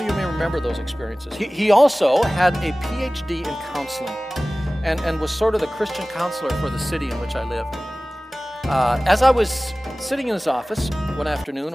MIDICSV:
0, 0, Header, 1, 5, 480
1, 0, Start_track
1, 0, Tempo, 611621
1, 60, Time_signature, 7, 3, 24, 8
1, 8979, End_track
2, 0, Start_track
2, 0, Title_t, "Bouzouki"
2, 0, Program_c, 0, 25
2, 71, Note_on_c, 0, 63, 99
2, 1475, Note_off_c, 0, 63, 0
2, 1696, Note_on_c, 0, 69, 79
2, 1743, Note_off_c, 0, 69, 0
2, 1746, Note_on_c, 0, 67, 107
2, 1991, Note_off_c, 0, 67, 0
2, 1998, Note_on_c, 0, 66, 88
2, 2226, Note_on_c, 0, 63, 83
2, 2236, Note_off_c, 0, 66, 0
2, 2704, Note_on_c, 0, 62, 88
2, 2718, Note_off_c, 0, 63, 0
2, 2944, Note_on_c, 0, 60, 88
2, 2950, Note_off_c, 0, 62, 0
2, 3190, Note_off_c, 0, 60, 0
2, 3195, Note_on_c, 0, 63, 87
2, 3378, Note_off_c, 0, 63, 0
2, 3380, Note_on_c, 0, 66, 78
2, 3418, Note_off_c, 0, 66, 0
2, 3421, Note_on_c, 0, 67, 98
2, 3903, Note_off_c, 0, 67, 0
2, 3906, Note_on_c, 0, 63, 82
2, 4385, Note_off_c, 0, 63, 0
2, 4388, Note_on_c, 0, 62, 79
2, 4625, Note_on_c, 0, 60, 82
2, 4631, Note_off_c, 0, 62, 0
2, 4667, Note_on_c, 0, 62, 75
2, 4679, Note_off_c, 0, 60, 0
2, 4718, Note_on_c, 0, 60, 89
2, 4726, Note_off_c, 0, 62, 0
2, 4858, Note_off_c, 0, 60, 0
2, 4861, Note_on_c, 0, 63, 86
2, 5089, Note_off_c, 0, 63, 0
2, 5098, Note_on_c, 0, 63, 99
2, 5579, Note_on_c, 0, 62, 80
2, 5593, Note_off_c, 0, 63, 0
2, 6069, Note_on_c, 0, 63, 81
2, 6073, Note_off_c, 0, 62, 0
2, 6529, Note_off_c, 0, 63, 0
2, 6532, Note_on_c, 0, 62, 78
2, 6758, Note_off_c, 0, 62, 0
2, 6777, Note_on_c, 0, 60, 76
2, 6826, Note_off_c, 0, 60, 0
2, 6836, Note_on_c, 0, 60, 54
2, 6891, Note_off_c, 0, 60, 0
2, 6915, Note_on_c, 0, 60, 62
2, 6961, Note_off_c, 0, 60, 0
2, 6969, Note_on_c, 0, 60, 45
2, 7017, Note_off_c, 0, 60, 0
2, 7032, Note_on_c, 0, 60, 51
2, 7058, Note_off_c, 0, 60, 0
2, 7068, Note_on_c, 0, 60, 45
2, 7124, Note_off_c, 0, 60, 0
2, 7144, Note_on_c, 0, 60, 50
2, 7172, Note_off_c, 0, 60, 0
2, 7181, Note_on_c, 0, 60, 44
2, 7240, Note_off_c, 0, 60, 0
2, 7248, Note_on_c, 0, 60, 47
2, 7282, Note_off_c, 0, 60, 0
2, 7291, Note_on_c, 0, 60, 41
2, 7346, Note_off_c, 0, 60, 0
2, 7355, Note_on_c, 0, 60, 49
2, 7402, Note_off_c, 0, 60, 0
2, 7412, Note_on_c, 0, 60, 46
2, 7447, Note_off_c, 0, 60, 0
2, 7457, Note_on_c, 0, 60, 52
2, 7524, Note_off_c, 0, 60, 0
2, 7540, Note_on_c, 0, 60, 46
2, 7579, Note_off_c, 0, 60, 0
2, 7588, Note_on_c, 0, 60, 53
2, 7646, Note_off_c, 0, 60, 0
2, 7655, Note_on_c, 0, 60, 45
2, 7712, Note_off_c, 0, 60, 0
2, 7723, Note_on_c, 0, 60, 57
2, 7761, Note_off_c, 0, 60, 0
2, 7771, Note_on_c, 0, 60, 49
2, 7824, Note_off_c, 0, 60, 0
2, 7834, Note_on_c, 0, 60, 55
2, 7890, Note_off_c, 0, 60, 0
2, 8567, Note_on_c, 0, 63, 92
2, 8911, Note_off_c, 0, 63, 0
2, 8914, Note_on_c, 0, 62, 73
2, 8979, Note_off_c, 0, 62, 0
2, 8979, End_track
3, 0, Start_track
3, 0, Title_t, "Upright bass"
3, 0, Program_c, 1, 32
3, 63, Note_on_c, 1, 36, 80
3, 991, Note_off_c, 1, 36, 0
3, 1747, Note_on_c, 1, 36, 88
3, 2672, Note_off_c, 1, 36, 0
3, 3431, Note_on_c, 1, 36, 89
3, 4354, Note_off_c, 1, 36, 0
3, 5109, Note_on_c, 1, 36, 89
3, 6032, Note_off_c, 1, 36, 0
3, 6781, Note_on_c, 1, 36, 83
3, 7708, Note_off_c, 1, 36, 0
3, 8459, Note_on_c, 1, 36, 84
3, 8979, Note_off_c, 1, 36, 0
3, 8979, End_track
4, 0, Start_track
4, 0, Title_t, "Darbuka"
4, 76, Note_on_c, 9, 64, 90
4, 154, Note_off_c, 9, 64, 0
4, 315, Note_on_c, 9, 63, 63
4, 394, Note_off_c, 9, 63, 0
4, 552, Note_on_c, 9, 63, 63
4, 630, Note_off_c, 9, 63, 0
4, 786, Note_on_c, 9, 62, 27
4, 864, Note_off_c, 9, 62, 0
4, 1028, Note_on_c, 9, 63, 63
4, 1106, Note_off_c, 9, 63, 0
4, 1271, Note_on_c, 9, 63, 52
4, 1337, Note_on_c, 9, 62, 61
4, 1350, Note_off_c, 9, 63, 0
4, 1385, Note_on_c, 9, 63, 62
4, 1416, Note_off_c, 9, 62, 0
4, 1452, Note_on_c, 9, 62, 68
4, 1464, Note_off_c, 9, 63, 0
4, 1517, Note_on_c, 9, 63, 72
4, 1531, Note_off_c, 9, 62, 0
4, 1570, Note_on_c, 9, 62, 80
4, 1596, Note_off_c, 9, 63, 0
4, 1634, Note_on_c, 9, 63, 79
4, 1648, Note_off_c, 9, 62, 0
4, 1692, Note_on_c, 9, 62, 85
4, 1712, Note_off_c, 9, 63, 0
4, 1756, Note_on_c, 9, 64, 97
4, 1770, Note_off_c, 9, 62, 0
4, 1834, Note_off_c, 9, 64, 0
4, 1996, Note_on_c, 9, 63, 67
4, 2074, Note_off_c, 9, 63, 0
4, 2240, Note_on_c, 9, 63, 70
4, 2318, Note_off_c, 9, 63, 0
4, 2717, Note_on_c, 9, 63, 61
4, 2796, Note_off_c, 9, 63, 0
4, 2952, Note_on_c, 9, 62, 25
4, 3030, Note_off_c, 9, 62, 0
4, 3425, Note_on_c, 9, 64, 96
4, 3504, Note_off_c, 9, 64, 0
4, 3668, Note_on_c, 9, 63, 64
4, 3746, Note_off_c, 9, 63, 0
4, 3911, Note_on_c, 9, 63, 72
4, 3990, Note_off_c, 9, 63, 0
4, 4388, Note_on_c, 9, 63, 71
4, 4466, Note_off_c, 9, 63, 0
4, 4623, Note_on_c, 9, 62, 23
4, 4702, Note_off_c, 9, 62, 0
4, 5101, Note_on_c, 9, 64, 101
4, 5180, Note_off_c, 9, 64, 0
4, 5585, Note_on_c, 9, 63, 80
4, 5663, Note_off_c, 9, 63, 0
4, 6064, Note_on_c, 9, 63, 66
4, 6142, Note_off_c, 9, 63, 0
4, 6303, Note_on_c, 9, 62, 25
4, 6381, Note_off_c, 9, 62, 0
4, 6782, Note_on_c, 9, 64, 88
4, 6860, Note_off_c, 9, 64, 0
4, 7022, Note_on_c, 9, 63, 66
4, 7100, Note_off_c, 9, 63, 0
4, 7266, Note_on_c, 9, 63, 67
4, 7345, Note_off_c, 9, 63, 0
4, 7732, Note_on_c, 9, 63, 68
4, 7810, Note_off_c, 9, 63, 0
4, 7981, Note_on_c, 9, 63, 54
4, 8039, Note_on_c, 9, 62, 57
4, 8060, Note_off_c, 9, 63, 0
4, 8109, Note_on_c, 9, 63, 60
4, 8117, Note_off_c, 9, 62, 0
4, 8165, Note_on_c, 9, 62, 70
4, 8187, Note_off_c, 9, 63, 0
4, 8219, Note_on_c, 9, 63, 75
4, 8243, Note_off_c, 9, 62, 0
4, 8274, Note_on_c, 9, 62, 80
4, 8298, Note_off_c, 9, 63, 0
4, 8329, Note_on_c, 9, 63, 80
4, 8352, Note_off_c, 9, 62, 0
4, 8390, Note_on_c, 9, 62, 82
4, 8407, Note_off_c, 9, 63, 0
4, 8452, Note_on_c, 9, 64, 85
4, 8469, Note_off_c, 9, 62, 0
4, 8531, Note_off_c, 9, 64, 0
4, 8699, Note_on_c, 9, 63, 63
4, 8777, Note_off_c, 9, 63, 0
4, 8931, Note_on_c, 9, 63, 61
4, 8979, Note_off_c, 9, 63, 0
4, 8979, End_track
5, 0, Start_track
5, 0, Title_t, "Frame drum"
5, 69, Note_on_c, 9, 64, 87
5, 147, Note_off_c, 9, 64, 0
5, 307, Note_on_c, 9, 64, 69
5, 386, Note_off_c, 9, 64, 0
5, 546, Note_on_c, 9, 64, 76
5, 625, Note_off_c, 9, 64, 0
5, 1029, Note_on_c, 9, 64, 72
5, 1108, Note_off_c, 9, 64, 0
5, 1748, Note_on_c, 9, 64, 86
5, 1826, Note_off_c, 9, 64, 0
5, 1985, Note_on_c, 9, 64, 65
5, 2063, Note_off_c, 9, 64, 0
5, 2227, Note_on_c, 9, 64, 70
5, 2306, Note_off_c, 9, 64, 0
5, 2699, Note_on_c, 9, 64, 66
5, 2778, Note_off_c, 9, 64, 0
5, 3425, Note_on_c, 9, 64, 82
5, 3504, Note_off_c, 9, 64, 0
5, 3662, Note_on_c, 9, 64, 66
5, 3740, Note_off_c, 9, 64, 0
5, 3900, Note_on_c, 9, 64, 64
5, 3978, Note_off_c, 9, 64, 0
5, 4381, Note_on_c, 9, 64, 72
5, 4460, Note_off_c, 9, 64, 0
5, 5102, Note_on_c, 9, 64, 84
5, 5180, Note_off_c, 9, 64, 0
5, 5347, Note_on_c, 9, 64, 66
5, 5425, Note_off_c, 9, 64, 0
5, 5586, Note_on_c, 9, 64, 78
5, 5665, Note_off_c, 9, 64, 0
5, 6062, Note_on_c, 9, 64, 68
5, 6140, Note_off_c, 9, 64, 0
5, 6778, Note_on_c, 9, 64, 80
5, 6856, Note_off_c, 9, 64, 0
5, 7015, Note_on_c, 9, 64, 70
5, 7094, Note_off_c, 9, 64, 0
5, 7255, Note_on_c, 9, 64, 70
5, 7334, Note_off_c, 9, 64, 0
5, 7738, Note_on_c, 9, 64, 69
5, 7817, Note_off_c, 9, 64, 0
5, 8455, Note_on_c, 9, 64, 91
5, 8533, Note_off_c, 9, 64, 0
5, 8698, Note_on_c, 9, 64, 66
5, 8776, Note_off_c, 9, 64, 0
5, 8934, Note_on_c, 9, 64, 66
5, 8979, Note_off_c, 9, 64, 0
5, 8979, End_track
0, 0, End_of_file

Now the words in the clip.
of you may remember those experiences. He, he also had a PhD in counseling and, and was sort of the Christian counselor for the city in which I lived. Uh, as I was sitting in his office one afternoon